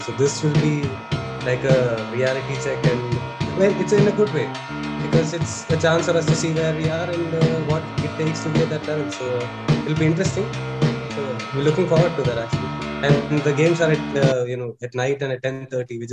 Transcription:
0.12 A1
0.26 ride
0.54 D2, snare, ride
0.83 A1, kick, ride
1.11 C2, kick, ride
1.40 C2, ride
1.69 snare, ride
1.97 A2, ride
2.27 ride
2.40 C2
2.55 ride
2.82 E2, snare, ride
3.12 C2, kick, ride
3.41 D2, kick, ride
3.68 D2, ride
3.98 snare, ride
4.25 C3, ride
4.55 ride
4.69 D2
4.83 ride
4.99 snare
5.12 G2, snare, ride
5.41 A1, kick, ride
5.70 G1, kick, ride
5.98 G1, ride
6.28 snare, ride
6.55 E2, snare, ride
6.84 kick, ride
6.97 G1
7.13 ride
7.40 E1, snare, ride
7.54 F1
7.69 G1, kick, ride
7.83 A1
7.97 A1, kick, ride
8.25 A1, ride
8.55 snare, ride
8.82 G2, ride
9.12 ride
9.25 A1
9.40 ride
9.68 D2, snare, ride
9.96 B1, kick, ride
10.25 C2, kick, ride
10.53 C2, ride
10.82 snare, ride
11.10 A2, ride
11.39 ride
11.53 C2
11.68 ride
11.95 E2, snare, ride
12.25 C2, kick, ride
12.53 D2, kick, ride
12.80 D2, ride
13.09 snare, ride
13.37 C3, ride
13.66 ride
13.80 D2
13.94 ride
14.21 G2, snare, ride

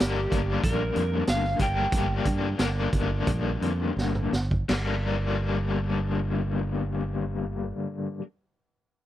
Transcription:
0.00 G1 G2 D3 G3 A#3 D4 G4 A#4, snare, closed hi-hat
0.32 G1, kick, closed hi-hat
0.64 A#1 A#4, kick, closed hi-hat
0.96 F2, closed hi-hat
1.27 G1 F5, snare, closed hi-hat
1.44 snare
1.59 G1 G2 D3 G3 A#3 D4 A#4 G5, kick, closed hi-hat
1.92 G1, kick, closed hi-hat
2.25 G2, kick, closed hi-hat
2.58 G1 G2 D3 G3 A#3 D4 A#4, snare, closed hi-hat
2.93 G1, kick, closed hi-hat
3.27 A#1, kick, closed hi-hat
3.62 F2, closed hi-hat
3.97 G1, snare
4.15 mid tom
4.33 G1, snare
4.51 kick
4.69 G1 G2 D3 G3 A#3 D4 A#4, snare, crash

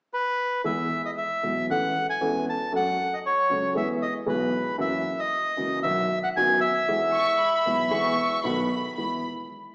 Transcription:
0.14 B4
0.64 E2 E3 G#3 B3 G#4 E5
1.05 D#5
1.18 E5
1.43 B1 B2 E3 G#3 B3 G#4
1.70 A1 A2 E3 A3 C#4 A4 F#5
2.10 G#5
2.21 E1 E2 E3 A3 C#4 A4
2.49 A5
2.72 F#2 F#3 A3 C#4 A4 F#5
3.14 D#5
3.26 C#5
3.49 C#2 C#3 F#3 A3 C#4 A4
3.75 E2 E3 G#3 B3 G#4 E5
4.02 D#5
4.26 B1 B2 E3 G#3 B3 G#4 B4
4.78 F#2 E3 F#3 A#3 C#4 F#4 E5
5.19 D#5
5.57 C#2 C#3 E3 A#3 C#4 F#4
5.83 B1 B2 D#3 F#3 B3 F#4 E5
6.24 F#5
6.36 F#1 F#2 D#3 F#3 B3 F#4 G#5
6.61 E5
6.88 E2 E3 G#3 B3 G#4
7.13 C#6
7.41 B5
7.66 B1 B2 E3 G#3 B3 G#4
7.90 E2 E3 G#3 B3 G#4 C#6
8.44 B1 B2 D#3 A3 B3 F#4 B5
8.96 E2 G#3 B3 E4 B5

